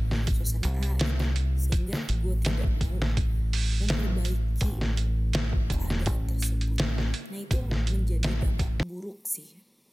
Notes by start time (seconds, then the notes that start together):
Already playing: A1
0.11 snare
0.27 kick, closed hi-hat
0.63 C2, closed hi-hat
0.83 closed hi-hat
0.99 snare, closed hi-hat
1.20 snare
1.36 closed hi-hat
1.72 kick, closed hi-hat
1.93 snare
2.09 A1, closed hi-hat
2.45 snare, closed hi-hat
2.64 kick
2.81 kick, closed hi-hat
3.02 snare
3.17 kick, closed hi-hat
3.53 open hi-hat
3.89 snare, closed hi-hat
4.25 closed hi-hat
4.61 A1, kick, closed hi-hat
4.81 snare
4.97 closed hi-hat
5.33 snare, closed hi-hat
5.53 kick
5.70 E1, kick, closed hi-hat
5.90 snare
6.06 A1, kick, closed hi-hat
6.42 closed hi-hat
6.61 closed hi-hat
6.78 snare, closed hi-hat
6.98 snare
7.14 closed hi-hat
7.51 A1, kick, closed hi-hat
7.71 snare
7.87 closed hi-hat
8.23 snare, closed hi-hat
8.42 kick
8.59 kick, closed hi-hat
8.80 snare